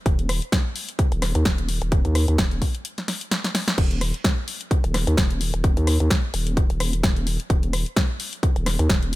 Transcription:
0.06 D#1, kick, closed hi-hat
0.19 closed hi-hat
0.29 cross-stick, open hi-hat
0.42 closed hi-hat
0.52 kick, snare, closed hi-hat
0.76 open hi-hat
0.89 closed hi-hat
0.99 kick, closed hi-hat
1.12 D#1, closed hi-hat
1.22 cross-stick, snare, open hi-hat
1.35 D#2, closed hi-hat
1.45 D#1, kick, snare, closed hi-hat
1.58 closed hi-hat
1.69 open hi-hat
1.82 D#1, closed hi-hat
1.92 kick, closed hi-hat
2.05 D#2, closed hi-hat
2.15 cross-stick, open hi-hat
2.28 D#2, closed hi-hat
2.38 D#1, kick, snare, closed hi-hat
2.51 closed hi-hat
2.62 kick, open hi-hat
2.75 closed hi-hat
2.85 closed hi-hat
2.98 snare, closed hi-hat
3.08 snare, open hi-hat
3.21 closed hi-hat
3.31 snare, closed hi-hat
3.44 snare, closed hi-hat
3.55 snare, open hi-hat
3.68 snare, closed hi-hat
3.78 D#1, kick, closed hi-hat, crash
3.91 closed hi-hat
4.01 cross-stick, open hi-hat
4.14 closed hi-hat
4.24 kick, snare, closed hi-hat
4.48 open hi-hat
4.61 closed hi-hat
4.71 kick, closed hi-hat
4.84 D#1, closed hi-hat
4.94 cross-stick, snare, open hi-hat
5.07 D#2, closed hi-hat
5.17 D#1, kick, snare, closed hi-hat
5.31 closed hi-hat
5.41 open hi-hat
5.54 D#1, closed hi-hat
5.64 kick, closed hi-hat
5.77 D#2, closed hi-hat
5.87 cross-stick, open hi-hat
6.00 D#2, closed hi-hat
6.10 kick, snare, closed hi-hat
6.34 D#1, open hi-hat
6.47 closed hi-hat
6.57 kick, closed hi-hat
6.70 D#1, closed hi-hat
6.80 cross-stick, open hi-hat
6.93 closed hi-hat
7.03 D#1, kick, snare, closed hi-hat
7.17 closed hi-hat
7.27 open hi-hat
7.40 closed hi-hat
7.50 D#1, kick, closed hi-hat
7.63 closed hi-hat
7.73 cross-stick, open hi-hat
7.86 closed hi-hat
7.96 kick, snare, closed hi-hat
8.20 open hi-hat
8.33 closed hi-hat
8.43 kick, closed hi-hat
8.56 D#1, closed hi-hat
8.66 cross-stick, snare, open hi-hat
8.79 D#2, closed hi-hat
8.90 D#1, kick, snare, closed hi-hat
9.03 closed hi-hat

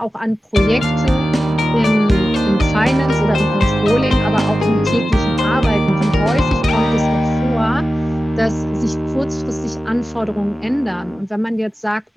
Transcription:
0.56 D#2 F4 D5, kick, closed hi-hat
0.81 D#2 D4 F5, closed hi-hat
1.07 D#2 D#3 D5, kick, closed hi-hat
1.33 G3, snare, closed hi-hat
1.58 A#2 A#4, closed hi-hat
1.84 D4 D5, closed hi-hat
2.09 D#2 F4 A#4, kick, closed hi-hat
2.34 D4 C5, closed hi-hat
2.60 D#2 D#3 D5, kick, closed hi-hat
2.85 D#2 G3, snare, closed hi-hat
3.10 A#2 A#4, closed hi-hat
3.35 C5, closed hi-hat
3.40 D4
3.61 G#1 G#2 G4 C5, kick, closed hi-hat
3.86 G#1 D#5, closed hi-hat
3.90 A#3
4.02 C4
4.11 G#1 D#3 C5, kick, closed hi-hat
4.37 G#2, snare, closed hi-hat
4.62 G2 G#4, closed hi-hat
4.87 F2 C5, closed hi-hat
5.12 D#2 G4 A#4, kick, closed hi-hat
5.38 D4 C5, closed hi-hat
5.62 D#2 D#3 D5, kick, closed hi-hat
5.88 D#2 G3, high tom
6.01 snare
6.13 A#2 A#4, kick
6.26 snare
6.38 D4 C5, kick
6.51 kick
6.63 D#2 D#5, kick, ride bell
6.68 D#3 G5 A#5
6.73 G3 D#5
6.84 G4

